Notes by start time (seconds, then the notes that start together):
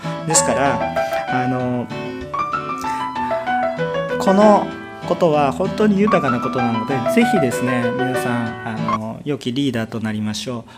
Already playing: A2
0.03 E3 G3 C#4 E4
0.19 C#4 E4
0.30 G#5
0.34 E2 C#5 A5
0.50 C#5 A5
0.65 E3 G3 C#4 E4 C#5 A5
0.81 C#4 E4 E5 G5
0.96 D3 E5 G5
1.12 E5 G5
1.28 D3 A3 C4 F#4 F#5
1.43 C4 F#4
1.60 A2
1.90 D3 A3 C4 F#4
2.05 C4 F#4
2.21 D3
2.34 C#6
2.39 D6
2.52 D3 A3 C4 F#4 E6
2.68 C4 F#4 D6
2.84 C3 A5
3.00 B5
3.15 B2 A5
3.31 E5
3.47 A2 F#5
3.63 E5
3.77 E3 G3 C#4 E4 B4
3.93 C#4 E4 C#5
4.09 E2 B4
4.26 F#4
4.40 E3 G3 C#4 E4 G4
4.55 C#4 E4
4.71 A2
5.02 E3 G3 C#4 E4
5.18 C#4 E4
5.33 E2
5.64 E3 G3 C#4 E4
5.80 C#4 E4
5.96 E2
6.07 C#6
6.11 D6
6.27 D3 G#3 B3 E4 E6
6.43 B3 E4 D6
6.58 B2 G5
6.74 B5
6.90 D3 G#3 B3 E4 G5
7.05 B3 E4 E5
7.21 D3 F#5
7.36 E5
7.51 D3 A3 C4 F#4 B4
7.67 C4 F#4 C5
7.82 A2 B4
7.99 F#4
8.14 D3 A3 C4 F#4 D5
8.30 C4 F#4
8.46 A2
8.77 E3 G3 C#4 E4
8.88 E4 C6
8.93 C#6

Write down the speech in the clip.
ですからあのこのことは本当に豊かなことなのでぜひですね皆さんあの良きリーダーとなりましょう。